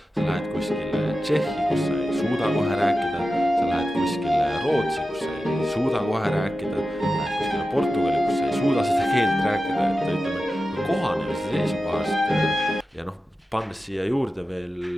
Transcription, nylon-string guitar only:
0.16 G#2 D#3 G#3 C4 D#4 G#4
0.29 G#3 C4 D#4 G#4
0.54 G#3 C4 D#4 G#4
0.70 G#3 C4 D#4 G#4
0.93 G#2 D#3 G#3 C4 D#4 G#4
1.07 G#3 C4 D#4 G#4
1.33 G#3 C4 D#4 G#4
1.45 G#3 C4 D#4 G#4
1.70 G#2 D#3 G#3 C#4 F4 G#4
1.82 G#3 C#4 F4 G#4
2.08 G#3 C#4 F4 G#4
2.18 G#3 C#4 F4 G#4
2.43 G#2 D#3 G#3 C#4 F4 G#4
2.55 G#3 C#4 F4 G#4
2.80 G#3 C#4 F4 G#4
2.95 G#3 C#4 F4 G#4
3.18 A#2 F3 A#3 C#4 F4 A#4
3.32 A#3 C#4 F4 A#4
3.58 A#3 C#4 F4 A#4
3.70 A#3 C#4 F4 A#4
3.95 A#2 F3 A#3 C#4 F4 A#4
4.08 A#3 C#4 F4 A#4
4.33 A#3 C#4 F4 A#4
4.44 A#3 C#4 F4 A#4
4.69 D#3 A#3 D#4 G4 A#4
4.83 D#4 G4 A#4
5.09 D#4 G4 A#4
5.21 A#3 D#4 G4 A#4
5.45 D#3 A#3 D#4 G4 A#4
5.59 D#4 G4 A#4
5.86 D#4 G4 A#4
5.98 A#3 D#4 G4 A#4
6.25 G#2 D#3 G#3 C4 D#4 G#4
6.37 G#3 C4 D#4 G#4
6.64 G#3 C4 D#4 G#4
6.76 G#3 C4 D#4 G#4
7.02 G#2 D#3 G#3 C4 D#4 G#4
7.15 G#3 C4 D#4 G#4
7.40 G#3 C4 D#4 G#4
7.52 G#3 C4 D#4 G#4
7.76 C#3 G#3 C#4 F4 G#4
7.90 C#4 F4 G#4
8.17 C#4 F4 G#4
8.27 G#3 C#4 F4 G#4
8.51 C#3 G#3 C#4 F4 G#4
8.64 C#4 F4 G#4
8.89 C#4 F4 G#4
9.01 G#3 C#4 F4 G#4
9.26 D#3 G3 C#4 D#4 A#4
9.39 C#4 D#4 A#4
9.65 C#4 D#4 A#4
9.75 G3 C#4 D#4 A#4
10.00 D#3 G3 C#4 D#4 A#4
10.13 C#4 D#4 A#4
10.40 C#4 D#4 A#4
10.51 G3 C#4 D#4 A#4
10.77 G#2 D#3 G#3 C4 D#4 G#4
10.90 G#3 C4 D#4 G#4
11.15 G#3 C4 D#4 G#4
11.28 G#3 C4 D#4 G#4
11.52 G#2 D#3 G#3 C4 D#4 G#4
11.66 G#3 C4 D#4 G#4
11.93 G#3 C4 D#4 G#4
12.08 G#3 C4 D#4 G#4
12.29 G#2 D#3 G#3 C4 D#4 G#4
12.43 G#3 C4 D#4 G#4
12.68 G#3 C4 D#4 G#4

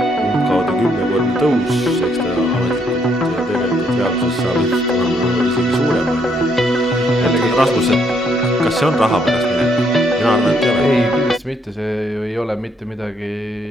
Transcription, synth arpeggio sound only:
0.01 B3
0.17 A3
0.34 D3
0.51 D3
0.68 F#3
0.85 E3
1.02 B3
1.19 B2
1.36 B3
1.53 B2
1.69 B2
1.86 E3
2.03 B3
2.20 B3
2.37 E3
2.54 B2
2.71 B3
2.87 B2
3.04 B2
3.21 E3
3.38 B3
3.55 B3
3.71 E3
3.88 B2
4.05 B3
4.22 B2
4.39 B2
4.56 E3
4.72 B3
4.89 B3
5.06 E3
5.23 B2
5.40 B3
5.57 B2
5.73 B2
5.90 E3
6.07 B3
6.24 B3
6.41 E3
6.58 B2
6.75 B3
6.92 B2
7.09 B2
7.25 E3
7.42 B3
7.59 B3
7.76 E3
7.93 B2
8.09 B3
8.26 B2
8.43 B2
8.60 E3
8.77 B3
8.94 B3
9.11 E3
9.27 B2
9.44 B3
9.61 B2
9.78 B2
9.95 E3
10.12 B3
10.28 B3
10.45 E3
10.62 B2
10.79 B3
10.96 B2
11.13 B3
11.30 F#4

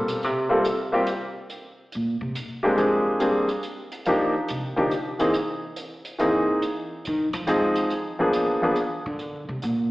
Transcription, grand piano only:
Already playing: G3 A#3 C4 F4 A4
0.49 G3 A#3 C4 F4 A4
0.92 G3 A#3 C4 F4 G4
2.63 G#3 A#3 C4 D4 G4
2.77 F3 A#3 C4 D4 G#4
3.20 G3 A#3 C4 D4 G#4
4.06 F3 A#3 D4 D#4 G4
4.76 F3 A#3 D4 D#4 G4
5.19 E3 A#3 C4 D#4 G#4
6.19 E3 A#3 C4 D#4 G#4
7.47 F3 G#3 C4 D#4 G#4
8.19 F3 A#3 B3 D4 G#4
8.62 F3 A#3 B3 D4 G#4

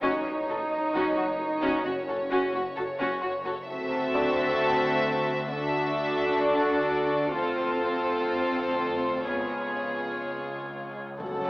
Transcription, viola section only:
0.01 F#4
0.48 F#4
0.93 F#4
1.16 F#4
1.61 F#4
1.85 F#4
2.08 F#4
2.30 F#4
2.53 F#4
2.77 F#4
2.99 F#4
3.23 F#4
3.45 F#4
3.67 F#4
5.52 F#4
7.37 F4
9.26 F4
11.19 A4

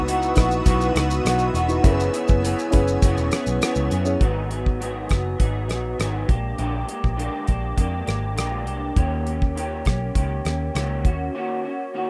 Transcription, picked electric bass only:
Already playing: C#2
0.37 A#1
0.66 B1
0.95 C#2
1.25 B1
1.54 E1
1.84 F#1
2.29 F#1
2.73 F#1
3.02 F#1
3.17 E1
3.47 B1
3.61 muted picked electric bass stroke
3.76 C#2
3.91 F#2
4.21 G#1
5.11 F#1
5.40 G#1
5.70 A#1
5.99 G#1
6.29 A#1
6.59 A#1
7.04 A#1
7.49 A#1
7.78 F2
8.08 G#1
8.37 A#1
8.67 C2
8.96 D#2
9.86 B1
10.15 C#2
10.45 D#2
10.75 C#2
11.05 D#2

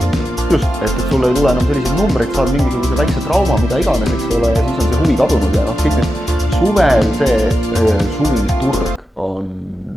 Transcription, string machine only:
Already playing: A#3 D4 F4 D5 F5
0.62 A3 C4 C5
2.59 G3 E4 C5 E5
4.56 A3 D4 F4 D5 F5
6.52 A#3
8.49 A3 C4 C5

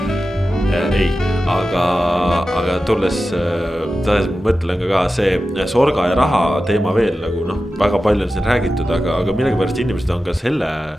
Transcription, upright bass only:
0.05 G1
0.34 F#1
0.61 G1
0.78 muted upright bass stroke
0.88 E1
1.16 F#1
1.44 A1
1.71 B1
1.88 muted upright bass stroke
1.99 C#2
2.27 E2
2.55 D#2
2.82 C#2
3.10 G#2
3.38 F#2
3.66 E2
3.93 B1
4.20 D#2
4.48 E2
4.75 A1
5.03 B1
5.31 E2
5.59 D#2
5.87 C#2
6.15 D2
6.43 F#2
6.71 G#2
6.99 F#2
7.26 E2
7.54 D#2
7.82 D2
8.10 C2
8.38 G1
8.66 B1
8.93 A1
9.21 G#1
9.50 A1
9.78 B1
10.05 F#2
10.33 E2

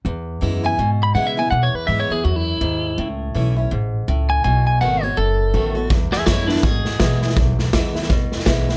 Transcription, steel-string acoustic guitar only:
0.06 E2
0.41 E3 G#3 B3 E4
0.63 B3 E4
0.79 B2
1.15 E3 G#3 B3 E4
1.37 B3 E4
1.52 E2
1.88 E3 G#3 B3 E4
2.10 B3 E4
2.25 F#2
2.61 G#2
2.98 A2
3.35 E3 A3 C#4 E4
3.56 C#4 E4
3.71 G#2
4.08 A2
4.44 B2
4.81 D#3 A3 B3 F#4
5.03 B3 F#4
5.17 F#2
5.54 D#3 A3 B3 F#4
5.75 B3 F#4
5.90 E2
6.27 E3 G#3 B3 E4
6.49 B3 E4
6.63 B2
7.00 E3 G#3 B3 E4
7.22 B3 E4
7.37 E2
7.73 E3 G#3 B3 E4
7.95 B3 E4
8.09 B2
8.46 E3 G#3 B3 E4
8.68 B3 E4

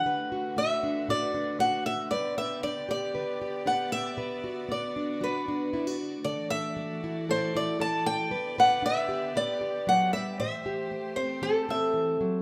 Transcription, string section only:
Already playing: D3
0.04 A3 F#4 B4
2.12 B3 G4 D5
4.19 F#4
6.25 E3 A3 F#4 D5
8.32 D3 B3 G4
10.37 E3 A3 G4 C5

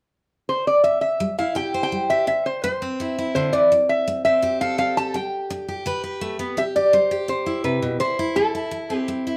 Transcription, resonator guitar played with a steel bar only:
0.49 C5
0.67 D5
0.84 E5
1.01 E5
1.39 F5
1.56 G5
1.83 G5
2.10 E5
2.28 E5
2.46 C5
2.64 C5
3.35 C5
3.53 D5
3.89 E5
4.25 E5
4.61 F5
4.79 F5
4.97 A5
5.15 G5
6.58 E5
6.76 D5
6.94 C5
7.29 C5
7.64 B4
8.00 C5
8.36 A4
8.97 G4

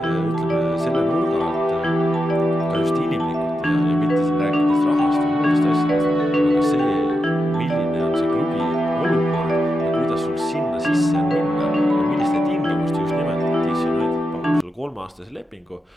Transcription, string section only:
0.04 E3 B3 G4
3.64 D3 A3 F#4
7.24 E3 B3 G4
10.85 D3 F#3 A3
12.65 E3 B3 G4
14.44 D3 A3 F#4

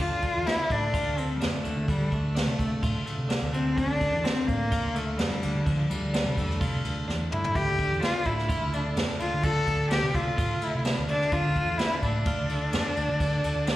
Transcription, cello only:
0.00 F4
0.46 E4
0.71 D4
1.19 C4
1.36 G3
1.43 A3
1.90 G3
2.13 A3
3.54 C4
3.77 D4
4.24 C4
4.47 A#3
4.95 A3
5.17 G3
5.64 F3
5.90 G3
7.32 E4
7.55 G4
8.03 F4
8.26 E4
8.74 D4
9.20 F4
9.43 A4
9.91 G4
10.15 F4
10.63 E4
11.09 D4
11.33 F4
11.78 E4
12.02 D4

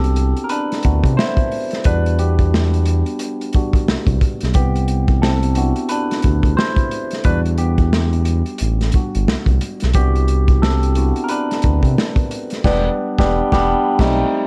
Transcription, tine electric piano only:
Already playing: B3 C4 D4 E4 F#4 G4 A4
0.44 A#4
0.50 D4 B4
0.84 B3 D4 E4 F#4
1.17 E4 C5
1.86 G3 D4 F#4 B4
2.19 B3 G4
3.55 G3 D4 F#4
4.55 B3 G4
5.22 C4 A4
5.57 B3 D4 E4 F#4
5.89 D4 B4
6.57 E4 C5
7.25 G3 D4 F#4 B4
7.58 B3 G4
8.94 G3 D4 F#4
9.95 B3 D4 E4 F#4 G4
10.62 C4 A4
10.97 B3 D4 E4 F#4
11.24 A#4
11.29 D4 B4
12.64 G3 B3 D4 G4
13.19 G3 B3 D4 G4
13.52 G3 B3 D4 G4
14.00 G3 A3 C4 D#4

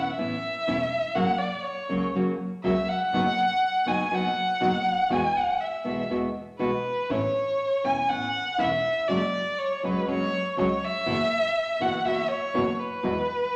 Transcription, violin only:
Already playing: F#5
0.15 E5
1.15 F#5
1.39 D5
1.62 C#5
2.64 E5
2.89 F#5
3.88 G#5
4.15 F#5
5.12 G#5
5.37 F#5
5.61 E5
6.60 B4
7.10 C#5
7.85 G#5
8.10 F#5
8.60 E5
9.08 D5
9.59 C#5
9.78 C#5
9.85 B4
10.09 C#5
10.59 C#5
10.85 E5
11.82 F#5
12.05 E5
12.29 C#5
12.79 B4

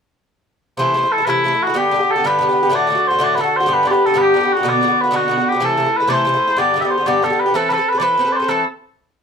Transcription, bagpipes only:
0.78 C5
1.12 A4
1.25 E4 B4
1.62 F#4
1.78 G4
2.11 A4
2.26 B4
2.75 D5
3.07 C5
3.23 D5
3.35 B4
3.41 A4
3.56 C5
3.73 B4
3.87 B4 D5
4.06 A4
4.18 G4 B4
4.53 F#4
4.69 D5
5.01 B4
5.16 F#4
5.49 G4
5.65 A4
5.97 B4
6.09 C5 D5
6.58 D5
6.81 E5
6.85 D5
6.90 C5
7.07 D5
7.24 A4
7.40 B4
7.56 A4
7.69 A4 B4
7.89 B4
7.98 D5
8.02 B4
8.32 C5 D5
8.49 A4

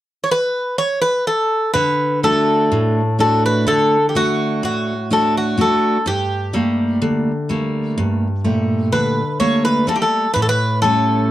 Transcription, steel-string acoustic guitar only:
1.75 D3
2.23 A3 D4 F#4
2.72 A2
3.19 A3 D4 F#4
3.67 D3
4.15 A3 D4 F#4
4.63 A2
5.11 A3 D4 F#4
5.58 A3 D4 F#4
6.06 G2
6.53 G3 A3 A#3
7.02 D3
7.49 G3 A3 A#3
7.98 G2
8.44 A#2 G3 A3
8.93 D3
9.40 G3 A3 A#3
9.87 G3 A3 A#3
10.36 A2
10.83 G3 A3 C#4

